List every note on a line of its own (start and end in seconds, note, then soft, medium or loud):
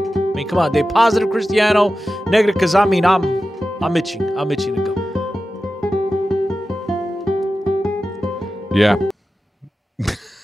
0.00 0.11 G4 medium
0.15 0.30 G4 medium
0.34 0.49 A#4 medium
0.54 0.69 C5 medium
0.73 1.09 F4 medium
1.12 1.48 G4 medium
1.49 1.65 G4 medium
1.70 1.84 G4 loud
1.89 2.03 A#4 medium
2.07 2.22 C5 medium
2.26 2.54 A#4 medium
2.56 2.71 C5 medium
2.75 2.82 G#4 medium
2.84 2.99 G4 medium
3.04 3.19 G4 medium
3.23 3.38 G4 loud
3.42 3.57 A#4 medium
3.61 3.76 C5 medium
3.81 4.17 F4 medium
4.20 4.56 G4 medium
4.58 4.73 G4 medium
4.77 4.92 G4 loud
4.96 5.11 A#4 medium
5.15 5.30 C5 medium
5.34 5.62 A#4 medium
5.63 5.78 C5 medium
5.83 5.90 G#4 medium
5.92 6.07 G4 medium
6.12 6.26 G4 medium
6.31 6.46 G4 loud
6.50 6.65 A#4 medium
6.70 6.84 C5 medium
6.88 7.25 F4 medium
7.27 7.63 G4 medium
7.66 7.81 G4 medium
7.85 8.00 G#4 loud
8.03 8.18 A#4 medium
8.23 8.38 C5 medium
8.41 8.69 A#4 medium
8.71 8.86 C5 medium
8.90 8.98 G#4 medium
9.00 9.11 G4 medium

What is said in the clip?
I mean, come on, Dave. Positive Cristiano, negative. Because I mean, I'm, I'm itching. I'm itching to go. Yeah.